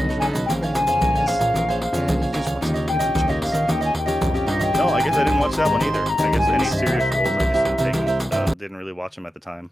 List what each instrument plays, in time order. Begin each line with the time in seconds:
Already playing: analog synth bass B1, nylon-string guitar F#3, flute D#5
0.09 nylon-string guitar D#4 A4 C#5, cavaquinho A4 B4 D#5, pandeiro, shaker
0.19 cavaquinho D#4 A4 B4 D#5, flute G#5, pandeiro
0.33 analog synth bass B1, cavaquinho A4 B4 D#5, pandeiro, shaker
0.46 analog synth bass A#1, nylon-string guitar A#3 C#4, cavaquinho A#4 C#5 F5, flute G5, pandeiro, shaker, surdo
0.50 nylon-string guitar G#4 C5, cavaquinho G#5
0.63 cavaquinho C#5 F5 G#5, pandeiro, shaker
0.73 nylon-string guitar C#4 G#4 C5, flute G#5, muted cavaquinho stroke, pandeiro, shaker
0.86 analog synth bass F2, nylon-string guitar C#4 G#4 C5, cavaquinho C#5 F5 G#5, pandeiro, shaker
1.01 analog synth bass A#1, nylon-string guitar F3, cavaquinho A#4 C#5 F5 G#5, pandeiro, shaker, surdo
1.15 cavaquinho C#5 F5 G#5, pandeiro, shaker
1.27 nylon-string guitar C#4 G#4 C5, flute F5, pandeiro, shaker
1.39 analog synth bass A#2, cavaquinho C#5 F5 G#5, pandeiro, shaker
1.54 analog synth bass A#1, nylon-string guitar A#3, cavaquinho A#4 C#5 F5 G#5, pandeiro, shaker, surdo
1.69 nylon-string guitar C#4 G#4 C5, cavaquinho C#5 F5 G#5, pandeiro, shaker
1.82 flute F5, muted cavaquinho stroke, pandeiro
1.93 analog synth bass F2, cavaquinho C#5 F5 G#5, pandeiro, shaker
2.07 analog synth bass A#1, nylon-string guitar F3 C#4 G#4 C5, pandeiro, shaker, surdo
2.22 cavaquinho C#5 F5 G#5, pandeiro, shaker
2.33 cavaquinho A#4 C#5 F5 G#5, pandeiro
2.46 analog synth bass C#2, cavaquinho C#5 F5 G#5, pandeiro, shaker
2.61 analog synth bass D#2, nylon-string guitar D#3 C#4 F4 G4, cavaquinho D#4 G4 C#5 D#5, pandeiro, shaker, surdo
2.74 cavaquinho G4 C#5 D#5, pandeiro, shaker
2.87 flute G5, muted cavaquinho stroke, pandeiro
2.99 analog synth bass A#1, nylon-string guitar C#4 F4 G4, cavaquinho G4 C#5 D#5, pandeiro, shaker
3.14 analog synth bass D#2, nylon-string guitar A#2, cavaquinho D#4 G4 C#5 D#5, pandeiro, shaker, surdo
3.28 nylon-string guitar C#4 F4 G4, cavaquinho G4 C#5 D#5, flute D#5, pandeiro, shaker
3.42 flute F5, pandeiro
3.52 analog synth bass D#3, cavaquinho G4 C#5 D#5, pandeiro, shaker
3.67 analog synth bass D#2, nylon-string guitar D#3 C#4 F4 G4, cavaquinho D#4 G4 C#5 D#5, flute G5, pandeiro, shaker, surdo
3.81 cavaquinho G4 C#5 D#5, flute G#5, pandeiro, shaker
3.94 analog synth bass D#2, flute G5, muted cavaquinho stroke, pandeiro
4.06 nylon-string guitar C#4 F4 G4, cavaquinho G4 C#5 D#5, pandeiro, shaker
4.20 analog synth bass F2, nylon-string guitar A#2, pandeiro, shaker, surdo
4.34 nylon-string guitar C#4 F4 G4, cavaquinho G4 C#5 D#5, pandeiro, shaker
4.46 analog synth bass G2, cavaquinho D#4 G4 C#5 D#5, flute D#5, pandeiro
4.59 cavaquinho G4 C#5 D#5, pandeiro, shaker
4.64 flute G5
4.73 analog synth bass G#1, nylon-string guitar G#3 C4 D#4 G4, cavaquinho G4 C5 D#5 G#5, pandeiro, shaker, surdo
4.87 cavaquinho C5 D#5 G#5, pandeiro, shaker
5.00 flute A#5, muted cavaquinho stroke, pandeiro, shaker
5.07 flute G#5
5.11 analog synth bass D#2, nylon-string guitar C4 D#4 G4, cavaquinho C5 D#5 G#5, pandeiro, shaker
5.26 analog synth bass G#1, nylon-string guitar D#3, cavaquinho G4 C5 D#5 G#5, pandeiro, shaker, surdo
5.40 nylon-string guitar C4 D#4 G4, cavaquinho C5 D#5 G#5, pandeiro, shaker
5.45 flute C6
5.53 flute A#5, pandeiro, shaker
5.65 analog synth bass G#2, cavaquinho C5 D#5 G#5, pandeiro, shaker
5.79 analog synth bass G#1, nylon-string guitar G#3 C4 D#4 G4, cavaquinho G4 C5 D#5 G#5, flute C6, pandeiro, shaker, surdo
5.94 cavaquinho C5 D#5 G#5, pandeiro, shaker
6.06 flute A#5, muted cavaquinho stroke, pandeiro
6.18 analog synth bass D#2, nylon-string guitar C4 D#4 G4, cavaquinho C5 D#5 G#5, pandeiro, shaker
6.33 analog synth bass G#1, nylon-string guitar D#3, pandeiro, shaker, surdo
6.38 flute G#5
6.47 nylon-string guitar C4 D#4 G4, cavaquinho C5 D#5 G#5, pandeiro, shaker
6.59 cavaquinho G4 C5 D#5 G#5, pandeiro
6.64 flute G5
6.71 analog synth bass G2, cavaquinho C5 D#5 G#5, pandeiro, shaker
6.76 flute E5
6.85 analog synth bass C2, nylon-string guitar C3 A#3 E4 G4, cavaquinho E4 A#4 C5 E5, pandeiro, shaker, surdo
6.93 flute F#5
6.97 cavaquinho C5 E5, flute E5, pandeiro, shaker
7.02 cavaquinho A#4
7.10 flute D#5, muted cavaquinho stroke, pandeiro
7.14 flute E5
7.24 analog synth bass G2, nylon-string guitar A#3 E4 G4, cavaquinho A#4 C5 E5, pandeiro, shaker
7.39 analog synth bass C2, nylon-string guitar G2, cavaquinho E4 A#4 C5 E5, pandeiro, shaker, surdo
7.54 nylon-string guitar A#3 E4 G4, cavaquinho A#4 C5 E5, pandeiro, shaker
7.65 pandeiro
7.78 analog synth bass C3, cavaquinho A#4 C5 E5, pandeiro, shaker
7.93 analog synth bass C2, nylon-string guitar C3 A#3 E4 G4, cavaquinho E4 A#4 C5 E5, pandeiro, shaker, surdo
8.07 cavaquinho A#4 C5 E5, pandeiro, shaker
8.20 muted cavaquinho stroke, pandeiro, shaker
8.31 analog synth bass G2, nylon-string guitar A#3 E4 G4, cavaquinho A#4 C5 E5, pandeiro, shaker
8.47 analog synth bass C2, nylon-string guitar G2, pandeiro, shaker, surdo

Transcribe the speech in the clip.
he's really but he's a genius, and he just wants someone to give him a chance. No, I guess I didn't watch that one either. I guess any It's- serious roles, I just didn't take them. Uh, didn't really watch them at the time.